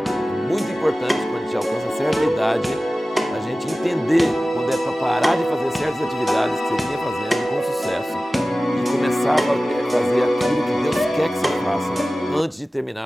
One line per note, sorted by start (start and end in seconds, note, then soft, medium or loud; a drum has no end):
0.05 0.58 F#2 medium
0.05 0.58 C#3 medium
0.05 0.56 E3 medium
0.05 1.04 A3 medium
0.05 0.58 A3 medium
0.05 0.58 C#4 medium
0.05 1.04 E4 medium
0.05 1.04 F#4 medium
0.05 0.59 F#4 medium
0.05 4.16 A4 medium
0.05 8.30 E5 medium
0.05 4.16 F#5 medium
0.05 4.16 C#6 medium
0.05 kick medium
0.05 closed hi-hat medium
0.58 1.09 E3 medium
0.58 1.09 A3 medium
0.58 1.09 C#4 medium
0.58 1.10 F#4 medium
0.58 closed hi-hat medium
1.09 1.35 F#2 medium
1.09 1.35 C#3 medium
1.09 1.35 E3 medium
1.09 2.07 A3 medium
1.09 1.35 A3 medium
1.09 1.34 C#4 medium
1.09 2.07 E4 soft
1.09 2.08 F#4 medium
1.09 1.33 F#4 medium
1.09 cross-stick medium
1.09 closed hi-hat medium
1.13 1.64 A4 medium
1.34 1.88 E3 soft
1.34 1.87 A3 soft
1.34 1.86 C#4 soft
1.34 1.85 F#4 soft
1.61 2.16 C#5 medium
1.61 closed hi-hat medium
1.86 2.39 E3 soft
1.86 2.39 A3 soft
1.86 2.38 C#4 soft
1.86 2.37 F#4 soft
2.12 3.11 A3 medium
2.12 3.11 E4 medium
2.12 3.11 A4 medium
2.12 kick medium
2.12 closed hi-hat medium
2.16 2.89 B4 medium
2.38 2.62 E3 soft
2.38 2.63 A3 soft
2.38 2.64 C#4 soft
2.38 2.64 F#4 soft
2.63 3.15 E3 soft
2.63 3.15 A3 soft
2.63 3.16 C#4 soft
2.63 3.16 F#4 soft
2.63 kick medium
2.63 closed hi-hat medium
2.89 3.19 A4 medium
3.15 3.67 F#2 medium
3.15 3.68 C#3 medium
3.15 3.66 E3 medium
3.15 4.14 A3 medium
3.15 3.67 A3 medium
3.15 3.68 C#4 medium
3.15 4.14 E4 medium
3.15 3.68 F#4 medium
3.15 3.33 A4 medium
3.15 4.15 F#5 medium
3.15 cross-stick medium
3.15 closed hi-hat medium
3.67 3.93 E3 soft
3.67 3.94 A3 soft
3.67 3.93 C#4 medium
3.67 3.92 F#4 medium
3.67 closed hi-hat medium
3.72 6.76 G4 medium
3.93 4.18 E3 soft
3.93 4.20 A3 soft
3.93 4.20 C#4 soft
3.93 4.20 F#4 soft
4.19 4.69 E3 medium
4.19 5.71 E3 soft
4.19 5.18 B3 soft
4.19 4.70 B3 medium
4.19 5.18 E4 soft
4.19 4.71 E4 medium
4.19 4.27 F#4 soft
4.19 8.30 G4 medium
4.19 4.72 G4 medium
4.19 8.30 B5 medium
4.19 8.30 E6 medium
4.19 kick medium
4.19 closed hi-hat medium
4.27 5.22 G4 medium
4.70 5.21 E3 medium
4.70 5.22 B3 medium
4.70 5.23 E4 soft
4.70 5.23 G4 medium
4.70 closed hi-hat medium
5.23 5.49 E3 medium
5.23 5.49 B3 medium
5.23 6.22 B3 medium
5.23 5.49 E4 medium
5.23 6.22 E4 medium
5.23 5.48 G4 medium
5.23 6.22 F#5 medium
5.23 cross-stick medium
5.23 closed hi-hat medium
5.49 6.02 B3 soft
5.49 6.01 E4 soft
5.49 6.00 G4 soft
5.75 kick medium
5.75 closed hi-hat medium
6.01 6.54 B3 soft
6.01 6.52 E4 soft
6.01 6.51 G4 medium
6.27 7.25 B3 medium
6.27 7.25 E4 medium
6.27 7.26 G4 medium
6.27 closed hi-hat medium
6.52 6.78 B3 soft
6.52 6.79 E4 soft
6.52 6.78 G4 soft
6.78 7.29 E3 medium
6.78 7.30 B3 medium
6.78 7.30 E4 medium
6.78 7.31 G4 medium
6.78 kick medium
6.78 closed hi-hat medium
7.30 7.80 E3 medium
7.30 7.81 B3 medium
7.30 7.82 E4 medium
7.30 7.83 G4 medium
7.30 7.55 E5 medium
7.30 7.78 F#5 medium
7.30 cross-stick medium
7.30 closed hi-hat medium
7.57 8.06 C#5 medium
7.81 8.07 E3 medium
7.81 8.08 B3 medium
7.81 8.08 E4 medium
7.81 8.07 G4 medium
7.81 8.30 E5 medium
7.81 closed hi-hat medium
8.08 8.34 B3 soft
8.08 8.34 E4 medium
8.08 8.34 G4 medium
8.08 8.34 B4 medium
8.34 8.85 B2 medium
8.34 10.88 B2 medium
8.34 9.85 B2 medium
8.34 8.83 F#3 medium
8.34 9.32 C#4 medium
8.34 8.85 C#4 medium
8.34 8.84 D4 medium
8.34 9.32 D4 medium
8.34 8.86 F#4 medium
8.34 12.42 B4 medium
8.34 9.33 B4 medium
8.34 12.42 F#5 medium
8.34 12.42 C#6 medium
8.34 12.42 D6 medium
8.34 kick medium
8.34 closed hi-hat medium
8.85 9.36 F#3 medium
8.85 9.37 C#4 medium
8.85 9.36 D4 medium
8.85 9.37 F#4 medium
8.85 closed hi-hat medium
9.37 9.63 B2 medium
9.37 9.63 F#3 medium
9.37 10.35 C#4 medium
9.37 9.63 C#4 medium
9.37 10.35 D4 soft
9.37 9.63 D4 medium
9.37 9.62 F#4 medium
9.37 10.36 A4 medium
9.37 cross-stick medium
9.37 closed hi-hat medium
9.41 9.92 A4 medium
9.63 10.14 C#4 soft
9.63 10.15 D4 soft
9.63 10.13 F#4 soft
9.90 10.44 B4 medium
9.90 closed hi-hat medium
10.14 10.66 C#4 soft
10.14 10.67 D4 soft
10.14 10.65 F#4 medium
10.41 11.39 B3 medium
10.41 11.39 D4 medium
10.41 11.39 B4 medium
10.41 10.58 D5 medium
10.41 kick medium
10.41 closed hi-hat medium
10.66 10.92 C#4 soft
10.66 10.91 D4 soft
10.66 10.92 F#4 soft
10.91 12.42 F#2 medium
10.91 11.42 F#3 soft
10.91 11.43 C#4 medium
10.91 11.42 D4 soft
10.91 11.43 F#4 medium
10.91 kick medium
10.91 closed hi-hat medium
10.95 11.93 E5 medium
11.43 11.95 B2 medium
11.43 11.93 F#3 medium
11.43 12.42 B3 medium
11.43 11.95 C#4 medium
11.43 11.94 D4 medium
11.43 12.42 D4 medium
11.43 11.96 F#4 medium
11.43 12.42 A4 medium
11.43 cross-stick medium
11.43 closed hi-hat medium
11.95 12.21 F#3 soft
11.95 12.20 C#4 medium
11.95 12.21 D4 medium
11.95 12.19 F#4 medium
11.95 closed hi-hat medium
11.99 12.42 D5 medium
12.20 12.42 C#4 soft
12.20 12.42 D4 soft
12.20 12.42 F#4 medium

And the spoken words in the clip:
É muito importante quando a gente alcança certa idade a gente entender quando é para parar de fazer certas atividades que você vinha fazendo com sucesso e começar a é, fazer aquilo que Deus quer que você faça antes de terminar